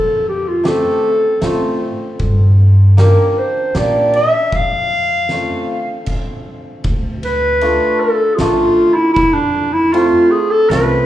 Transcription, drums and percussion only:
0.65 snare, ride
1.42 snare, ride
2.19 kick, ride
2.98 snare, ride
3.75 snare, ride
4.13 ride
4.52 kick, ride
5.29 snare, ride
6.06 kick, crash
6.84 kick, ride
7.23 ride
7.61 ride
8.38 snare, ride
9.16 kick, ride
9.94 ride
10.71 snare, ride

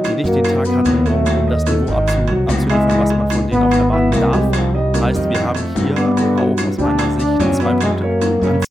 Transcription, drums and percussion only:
0.04 high bongo, high conga, high timbale, claves, maracas
0.25 high conga, maracas
0.44 high bongo, high conga, high timbale, claves, maracas
0.65 high conga, maracas
0.85 high bongo, low bongo, high conga, high timbale, maracas
1.06 high conga, high timbale, maracas
1.26 high bongo, high conga, high timbale, claves, maracas
1.47 high bongo, high conga
1.66 high bongo, high conga, high timbale, maracas
1.87 high conga, maracas
2.08 high bongo, high conga, high timbale, claves, maracas
2.28 high bongo, high conga, high timbale
2.48 high bongo, low bongo, high conga, low timbale, maracas
2.69 high bongo, high conga, high timbale, claves, maracas
2.90 high bongo, high timbale, maracas
3.10 high conga, high timbale
3.30 high bongo, high conga, high timbale, claves, maracas
3.52 maracas
3.71 high bongo, high timbale, claves, maracas
3.92 high conga
4.12 high bongo, low bongo, high conga, high timbale, low timbale, maracas
4.33 high conga, high timbale, maracas
4.53 high bongo, high conga, high timbale, claves, maracas
4.74 high bongo, high conga
4.94 high bongo, high conga, high timbale, maracas
5.15 high conga, maracas
5.35 high bongo, high conga, high timbale, claves, maracas
5.55 high bongo, high conga, high timbale, maracas
5.76 high bongo, low bongo, high conga, maracas
5.96 high bongo, high conga, high timbale, claves, maracas
6.17 high bongo, high conga, high timbale, maracas
6.38 high timbale
6.58 high bongo, high conga, high timbale, claves, maracas
6.79 maracas
6.99 high bongo, high timbale, claves, maracas
7.19 high conga, maracas
7.40 high bongo, low bongo, high conga, high timbale, low timbale, maracas
7.60 high conga, high timbale, maracas
7.81 high bongo, high conga, high timbale, claves, maracas
8.02 high bongo, high conga
8.21 high bongo, high conga, high timbale, maracas
8.43 maracas

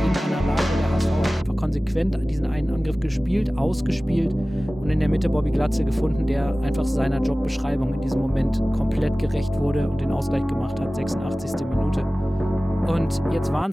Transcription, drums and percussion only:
0.14 snare, ride
0.57 snare, ride
1.00 ride
1.24 snare, ride
1.43 ride
1.86 ride
2.11 snare
2.29 ride
2.71 ride
3.15 open hi-hat
3.57 ride
4.00 ride
4.25 snare
4.43 ride
4.68 snare
4.86 ride
5.11 snare
5.29 ride
5.54 snare
5.72 ride
5.97 snare
6.15 ride
6.40 snare
6.58 ride
7.01 snare, ride
7.43 ride
7.68 ride
7.87 ride
8.12 snare
8.29 ride
8.72 ride
8.97 snare
9.14 ride
9.57 ride
10.00 open hi-hat
10.43 ride
10.86 ride
11.11 snare
11.29 ride
11.54 snare
11.72 ride
11.97 snare
12.14 ride
12.40 snare
12.57 ride
12.83 snare
13.00 ride
13.25 snare
13.43 ride

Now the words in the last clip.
eben einer lag, aber der HSV hat einfach konsequent diesen einen Angriff gespielt, ausgespielt und in der Mitte Bobby Glatze gefunden, der einfach seiner Jobbeschreibung in diesem Moment komplett gerecht wurde und den Ausgleich gemacht hat, 86. Minute. Und jetzt waren